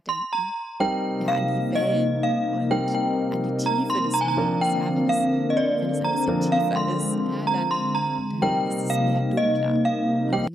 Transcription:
0.09 C6
0.33 A#5
0.80 C3 G3 A#3 C4 D#4 A#4 G5
1.28 F5
1.75 D#5
2.23 F5
2.70 G3 C4 D#4 A#4 G5
2.95 G5
3.66 A#5
3.90 C6
4.14 A#5
4.21 G#5
4.28 A#5
4.37 D3 F3 A#3 C4 D4 A#4
4.61 G5
5.09 F5
5.50 D#5
5.57 D5
6.04 A#5
6.28 F3 G#3 C4 D4 A#4
6.52 F5
6.76 C6
7.47 A#5
7.71 C6
7.95 A#5
8.42 C3 G3 A#3 C4 D#4 A#4 G5
8.90 F5
9.37 D#5
9.85 F5
10.32 G3 C4 D#4 G4 G5

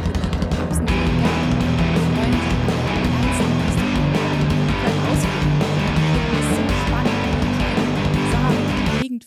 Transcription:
0.06 kick
0.15 E1, kick, china
0.24 kick
0.33 E1, kick
0.42 kick
0.51 E1, kick, snare
0.71 E1, floor tom
0.87 E1 E2 B2 E3 B3 E4 G4, kick, crash
1.06 E1 E2 B2, kick, crash
1.23 E1 E2 B2 E3, snare, crash
1.43 B1 E2 B2, crash
1.52 kick
1.61 E1 E2 B2, kick, crash
1.79 E1 E2 B2 E3, kick, crash
1.96 E1 E2 B2, snare, crash
2.14 E1 E2 B2 E3 B3 E4 G4, crash
2.24 kick
2.31 E1 E2 B2 E3 B3 E4 G4, kick, crash
2.50 E1 E2 B2, kick, crash
2.68 E1 E2 B2, snare, crash
2.87 B1 E2 B2 E3, crash
2.96 kick
3.04 E1 E2 B2, kick, crash
3.23 E1 E2 B2 E3, kick, crash
3.40 E1 E2 B2, snare, crash
3.59 E1 E2 B2 E3 B3 E4 G4, crash
3.68 kick
3.76 G1 G2 D3 G3 B3 D4 G4, kick, crash
3.95 G1 G2 D3, kick, crash
4.14 G1 G2 D3 G3, snare, crash
4.32 D2 G2 D3, crash
4.41 kick
4.50 G1 G2 D3, kick, crash
4.68 G1 G2 D3 G3, kick, crash
4.86 G1 G2 D3, snare, crash
5.04 G1 G2 D3 G3 B3 D4 G4, crash
5.14 kick
5.22 G1 G2 D3 G3 B3 D4 G4, kick, crash
5.42 G1 G2 D3, kick, crash
5.60 G1 G2 D3, snare, crash
5.77 D2 G2 D3 G3, crash
5.88 kick
5.95 D#2 D#3 A#3 D#4 A#4, kick, crash
6.14 C2 D#3 A#3 D#4, kick, crash
6.31 D2 D3 A3 D4 A4, snare
6.50 F#1 D3 A3, snare
6.67 G1 G2 D3 G3 B3 D4 G4, kick, splash, crash
6.87 G1 G2 D3, kick, crash
7.05 G1 G2 D3 G3, snare, crash
7.23 D2 G2 D3, crash
7.33 kick
7.42 G1 G2 D3, kick, crash
7.60 G1 G2 D3 G3, kick, crash
7.77 G1 G2 D3, snare, crash
7.95 G1 G2 D3 G3 B3 D4 G4, crash
8.05 kick
8.13 G1 G2 D3 G3 B3 D4 G4, kick, crash
8.31 G1 G2 D3, kick, crash
8.49 G1 G2 D3, snare, crash
8.68 C2 G2 D3 G3, crash
8.77 kick
8.85 D2 D3 A3 D4 A4, kick, crash

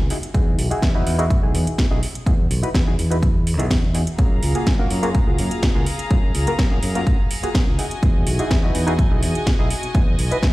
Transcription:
0.10 D#4 E4 F#4 G#4, open hi-hat
0.23 closed hi-hat
0.34 E2 D#4 E4 F#4 G#4, kick, closed hi-hat
0.58 B1, open hi-hat
0.70 D#4 E4 F#4 G#4, muted fingered electric bass stroke, closed hi-hat
0.82 E2, kick, snare, closed hi-hat
0.94 D#4 E4 F#4 B4
1.07 E2, open hi-hat
1.19 D#4 E4 F#4 G#4, closed hi-hat
1.30 kick, closed hi-hat
1.42 B1 D#4 E4 F#4 G#4
1.54 E2, open hi-hat
1.67 closed hi-hat
1.78 kick, snare, closed hi-hat
1.91 B1 D#4 E4 F#4 G#4
2.03 open hi-hat
2.15 closed hi-hat
2.26 E2 D#4 E4 F#4 G#4, kick, closed hi-hat
2.51 B1, open hi-hat
2.63 D#4 E4 F#4 B4, muted fingered electric bass stroke, closed hi-hat
2.75 E2, kick, snare, closed hi-hat
2.87 D#4 E4 F#4 G#4
2.99 E2, open hi-hat
3.11 D#4 E4 F#4 B4, closed hi-hat
3.23 kick, closed hi-hat
3.47 open hi-hat
3.59 B1 D#4 E4 F#4 G#4, closed hi-hat
3.71 E2, kick, snare, open hi-hat
3.94 D#4 E4 F#4 G#4, open hi-hat
4.07 closed hi-hat
4.18 F#2 A#3 F4 F#4 G#4 F5 A#5, kick, closed hi-hat
4.43 C#2, open hi-hat
4.55 A#3 F4 F#4 G#4, closed hi-hat
4.67 F#2, kick, snare, closed hi-hat
4.79 A#3 F4 F#4 A#4
4.91 F#2, open hi-hat
5.03 A#3 F4 F#4 G#4, closed hi-hat
5.15 kick, closed hi-hat
5.27 C#2 A#3 F4 F#4 G#4
5.38 F#2, open hi-hat
5.51 closed hi-hat
5.63 kick, snare, closed hi-hat
5.75 C#2 A#3 F4 F#4 G#4
5.86 open hi-hat
5.99 closed hi-hat
6.11 F#2 A#3 F4 F#4 G#4, kick, closed hi-hat
6.35 C#2, open hi-hat
6.47 A#3 F4 F#4 A#4, muted fingered electric bass stroke, closed hi-hat
6.59 F#2, kick, snare, closed hi-hat
6.71 A#3 F4 F#4 G#4
6.83 F#2, open hi-hat
6.95 A#3 F4 F#4 A#4, closed hi-hat
7.07 kick, closed hi-hat
7.31 open hi-hat
7.43 A#3 F4 F#4 G#4, muted fingered electric bass stroke, closed hi-hat
7.55 F#2, kick, snare, closed hi-hat
7.67 C#2
7.78 D#4 E4 F#4 G#4 D#5 G#5, open hi-hat
7.91 closed hi-hat
8.03 E2 D#4 E4 F#4 G#4, kick, closed hi-hat
8.27 B1, open hi-hat
8.39 D#4 E4 F#4 G#4, muted fingered electric bass stroke, closed hi-hat
8.51 E2, kick, snare, closed hi-hat
8.63 D#4 E4 F#4 B4
8.75 E2, open hi-hat
8.87 D#4 E4 F#4 G#4, closed hi-hat
8.99 kick, closed hi-hat
9.11 B1 D#4 E4 F#4 G#4
9.23 E2, open hi-hat
9.35 closed hi-hat
9.47 kick, snare, closed hi-hat
9.59 B1 D#4 E4 F#4 G#4
9.70 open hi-hat
9.83 closed hi-hat
9.95 E2 D#4 E4 F#4 G#4, kick, closed hi-hat
10.19 B1, open hi-hat
10.31 D#4 E4 F#4 B4, muted fingered electric bass stroke, closed hi-hat
10.43 E2, kick, snare, closed hi-hat

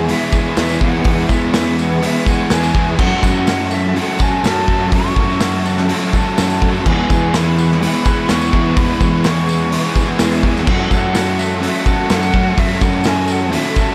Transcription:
Already playing: E2 E3 G#3 B3 C#4 E4 G#4 B4 E5 G#5 C#6
0.08 E3 G#3 B3 E4 G#4 E5, open hi-hat
0.32 B3 E4 G#4, kick, tambourine
0.56 E2 G#3 B3 C#4 E4 E5, snare, open hi-hat, tambourine
0.61 G#4
0.69 tambourine
0.81 E2 B3 E4 G#4 F#5, kick, tambourine
0.85 B3
1.04 E2 E3 G#3 B3 E4, kick, open hi-hat
1.08 G#4
1.28 E2 B3 G#4 E5, kick, tambourine
1.32 B3 E4
1.52 G#3 B3 C#4 E4 E5, snare, open hi-hat, tambourine
1.57 G#4
1.68 tambourine
1.76 G#4 F#5, tambourine
2.01 E3 G#3 B3 E4 G#4, open hi-hat
2.05 E5
2.25 E4 G#4 F#5, kick, tambourine
2.30 B3
2.50 E2 G#3 B3 C#4 E4 G#4 G#5, snare, open hi-hat, tambourine
2.63 tambourine
2.74 E2 B3 E4 G#4, kick, tambourine
2.97 F#2 E3 F#3 C#4 F#4 A4 F#5 C#6, kick, crash
3.02 A4
3.22 F#2 A3 F#4 A4, kick, tambourine
3.27 C#4
3.37 F#5
3.46 F#3 C#4 F#4 A4, snare, open hi-hat, tambourine
3.59 tambourine
3.71 A4 E5, tambourine
3.94 F#3 A3 C#4 F#4 A4 F#5, open hi-hat
4.18 C#4 F#4 A4 G#5, kick, tambourine
4.43 F#2 F#3 C#4 F#4 A4 A5, snare, open hi-hat, tambourine
4.66 F#2 A3 A4, kick, tambourine
4.70 C#4 F#4
4.91 F#2 E3 F#3 C#4 F#4 F#5 C#6, kick, open hi-hat, tambourine
4.96 A4
5.16 F#2 A3 F#4 A4, kick
5.20 C#4
5.30 tambourine
5.40 F#3 C#4 F#4 A4, snare, open hi-hat, tambourine
5.65 A4, tambourine
5.77 snare, tambourine
5.89 F#3 A3 C#4 F#4 A4, open hi-hat
6.02 tambourine
6.13 C#4 F#4 A4, kick, tambourine
6.37 F#2 F#3 C#4 F#4 A5, snare, open hi-hat, tambourine
6.42 A4
6.50 tambourine
6.61 F#2 A3 C#4 F#4 A4, kick
6.74 tambourine
6.85 E2 E3 G#3 B3 E4 B4 G#5, kick, crash
6.89 G#4
7.09 E2 B3 E4 G#4, kick, tambourine
7.13 B3
7.32 G#3 B3 C#4 B5, snare, open hi-hat, tambourine
7.36 E4 G#4
7.45 tambourine
7.57 G#4, tambourine
7.71 snare
7.80 E3 G#3 B3 E4 G#4 B5, open hi-hat
8.05 E4 G#4, kick, tambourine
8.09 B3
8.28 E2 G#3 B3 C#4 E4 G#4 C#6, snare, open hi-hat, tambourine
8.41 tambourine
8.52 E2 B3 E4 G#4, kick, tambourine
8.56 B3
8.76 E2 E3 G#3 B3 B5, kick, open hi-hat
8.80 E4 G#4
9.00 E2 B3 E4 G#4, kick, tambourine
9.04 B3
9.23 G#3 B3 C#4 E4 G#4 C#6, snare, open hi-hat, tambourine
9.37 tambourine
9.47 G#4, tambourine
9.71 E3 G#3 B3 E4 G#4, open hi-hat
9.94 E4 G#4, kick, tambourine
9.98 B3
10.18 E2 G#3 B3 C#4 E4 G#4, snare, open hi-hat, tambourine
10.32 tambourine
10.43 E2 B3 E4 G#4, kick, tambourine
10.56 snare
10.66 F#2 E3 F#3 C#4 F#4 A4 E5 F#5, kick, crash
10.89 F#2 A3 F#4 A4 F#5, kick, tambourine
10.93 C#4
11.13 F#3 C#4 F#4, snare, open hi-hat, tambourine
11.17 A4
11.27 tambourine
11.38 A4 E5, tambourine
11.60 F#3 A3 C#4 F#4 A4, open hi-hat
11.65 E5
11.85 C#4 F#4 A4 F#5, kick, tambourine
12.08 F#2 F#3 C#4 F#4 A4 F#5, snare, open hi-hat, tambourine
12.12 C#4
12.23 tambourine
12.33 F#2 A3 C#4 F#4 A4, kick, tambourine
12.56 F#2 E3 F#3 C#4 F#4 A4 E5 G#5, kick, open hi-hat, tambourine
12.80 F#2 A3 C#4 F#4 A4 F#5, kick, tambourine
12.93 tambourine
13.04 F#3 C#4 F#4 A4 G#5, snare, open hi-hat, tambourine
13.28 A4 F#5, tambourine
13.40 tambourine
13.51 F#3 A3 C#4 F#4 A4 E5, open hi-hat, tambourine
13.65 tambourine
13.76 F#4 A4, kick, tambourine
13.80 C#4
13.89 tambourine

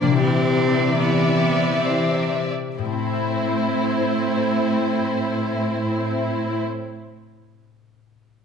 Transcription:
Already playing: A#2 F3 A#3 D4 A#4 C5 D5
0.02 C3
0.07 D4
0.11 E4
0.16 G4 D5
0.20 C3 E3 C4 E5
1.00 B3
1.85 E3 C4
2.77 A2 A3 C4 E4 C5
2.85 A3
2.92 C4
3.00 E4
3.06 B5
3.13 E5

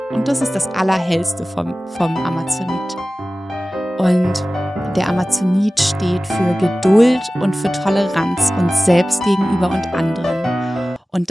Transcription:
Already playing: A4 C5
0.10 C3 E4
0.41 B4 D5
0.62 A3 C4 G4
0.93 C5 E5
1.13 G2
1.65 A3 C4 G4
1.95 G5
2.00 F#5 A5
2.16 C3 D#4 G5 B5
2.47 F#5 A5
2.68 G3 C4 D#4 G5 B5
2.98 G5 C6
3.19 G2
3.50 D#5 G5
3.72 G3 C4 D#4 C5 D#5
4.03 C5 E5
4.24 G1 G2
4.54 D5 F#5
4.76 D1 D2
5.08 D5 G5
5.27 G3 B3 D4
5.78 G1 G2
6.30 A2 C#4 E5 G5
6.63 D5 F#5
6.83 E3 A3 C#4 E5 G5
7.14 F#5 A5
7.35 D3 F#4
7.65 D5 F#5
7.87 F#3 C4 D4 A4 D5
8.18 G5 B5
8.37 G2 B3 F#5 A5
8.69 E5 G5
8.89 G3 B3 D4 F#5 A5
9.21 G5 B5
9.41 E2 G3
9.71 E5 G5
9.92 G3 B3 D4 B4 E5
10.24 C5 D5 E5
10.44 B2 D#4 D#5 F#5
10.75 C5 E5

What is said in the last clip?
Und das ist das Allerhellste vom, vom Amazonit. Und der Amazonit steht für Geduld und für Toleranz uns selbst gegenüber und anderen. Und